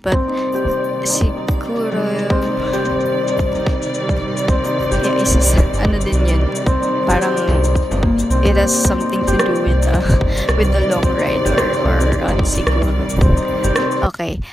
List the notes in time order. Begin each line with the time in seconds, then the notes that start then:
0.12 C3 D#3 G3 C4 D5, kick
0.28 D#4, cabasa
0.55 G4, cabasa
0.67 C4, cabasa
0.82 cabasa
1.09 D#4, cabasa
1.21 kick, cabasa
1.37 D#4, cabasa
1.48 kick
1.64 cabasa
1.76 cabasa
1.91 G3, cabasa
2.18 cabasa
2.30 C4, kick, cabasa
2.46 D#4, cabasa
2.73 G4, cabasa
2.85 C4, cabasa
3.00 cabasa
3.28 D#4, cabasa
3.39 kick, cabasa
3.55 D#4, cabasa
3.67 kick
3.82 cabasa
3.94 cabasa
4.09 G3, kick, cabasa
4.37 cabasa
4.48 C2 C4, kick, cabasa
4.64 D#4, cabasa
4.91 G1 G4, cabasa
5.03 C4, cabasa
5.19 cabasa
5.30 C2
5.46 D#4, cabasa
5.58 kick, cabasa
5.73 G1 D#4, cabasa
5.85 kick
6.01 cabasa
6.12 C2, cabasa
6.28 G3, cabasa
6.55 cabasa
6.66 C2 C4, kick, cabasa
6.82 D#4, cabasa
7.09 G1 G4, cabasa
7.21 C4, cabasa
7.37 cabasa
7.48 C2, frame drum
7.64 D#4, cabasa
7.75 kick, cabasa
7.91 G1 D#4, frame drum, cabasa
8.03 A#3, kick
8.19 cabasa
8.30 C2 C4, cabasa
8.45 G4, kick, cabasa
8.73 cabasa
8.85 C2 C3 D#3 G3 C4 D5, kick, cabasa
9.00 D#4, cabasa
9.27 G1 G4, cabasa
9.39 C4, cross-stick, cabasa
9.55 cabasa
9.66 C2
9.82 D#4, cabasa
9.94 kick, cabasa
10.09 G1 D#4, cabasa
10.21 kick
10.37 cabasa
10.48 C2, cross-stick, cabasa
10.64 G3, cabasa
10.92 cabasa
11.03 C2 C4, kick, cabasa
11.18 D#4, cabasa
11.45 G1 G4, cabasa
11.57 C4, cross-stick, cabasa
11.73 cabasa
11.85 C2, frame drum
12.00 D#4, cabasa
12.12 kick, cabasa
12.27 G1 D#4, frame drum, cabasa
12.39 kick
12.55 cabasa
12.66 C2, cross-stick, cabasa
12.82 G3, kick, cabasa
13.10 cabasa
13.21 C2 C4, kick, cabasa
13.37 D#4, cabasa
13.64 G1 G4, cabasa
13.75 C4, cross-stick, cabasa
13.91 cabasa
14.03 C2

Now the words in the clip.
But, siguro, yeah, isa sa, ano din yun, parang, it has something to do with a, with a long ride or, or run siguro. Okay,